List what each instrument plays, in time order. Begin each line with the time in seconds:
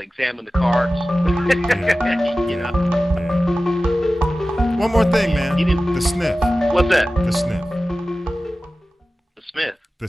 0.54 balafon F3, calabash thump
0.64 calabash click
0.72 balafon D5, calabash click
0.91 calabash thump, calabash click
1.01 calabash click
1.09 balafon F3
1.27 balafon F4, calabash thump
1.37 calabash click
1.46 balafon F4
1.64 balafon F5, calabash thump, calabash click
1.82 balafon D#5
2.00 balafon A#3, calabash thump, calabash click
2.10 calabash click
2.19 balafon D5
2.28 calabash click
2.37 balafon F4, calabash thump, calabash click
2.65 calabash click
2.74 balafon F3, calabash thump
2.83 calabash click
2.92 balafon D5, calabash click
3.10 calabash thump, calabash click
3.29 balafon F3
3.47 balafon F4, calabash thump
3.57 calabash click
3.66 balafon F4
3.84 balafon A#4, calabash thump, calabash click
4.03 balafon A4
4.21 balafon D#3, calabash thump, calabash click
4.31 calabash click
4.40 balafon G4
4.49 calabash click
4.58 balafon A#3, calabash thump, calabash click
4.86 calabash click
4.95 balafon F3, calabash thump
5.05 calabash click
5.13 balafon D5, calabash click
5.33 calabash thump, calabash click
5.42 calabash click
5.51 balafon F3
5.69 balafon F4, calabash thump
5.78 calabash click
5.87 balafon F4
6.05 balafon F5, calabash thump, calabash click
6.24 balafon D#5
6.42 balafon A#3, calabash thump, calabash click
6.52 calabash click
6.61 balafon D5
6.70 calabash click
6.79 balafon F4, calabash thump, calabash click
7.07 calabash click
7.16 balafon F3, calabash thump, calabash click
7.26 calabash click
7.35 balafon D5, calabash click
7.54 calabash thump
7.63 calabash click
7.71 balafon F3
7.90 balafon F4, calabash thump, calabash click
7.99 calabash click
8.08 balafon F4
8.26 balafon A#4, calabash thump, calabash click
8.45 balafon A4
8.54 calabash click
8.62 balafon D#3, calabash thump, calabash click
8.73 calabash click
8.81 balafon G4, calabash click
8.91 calabash click
9.00 balafon A#3, calabash thump
9.28 calabash click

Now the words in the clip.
examine the cards. Yeah. you yeah. know, Yeah. One more thing, man. he didn't. The sniff. What's that? The sniff. The Smith. The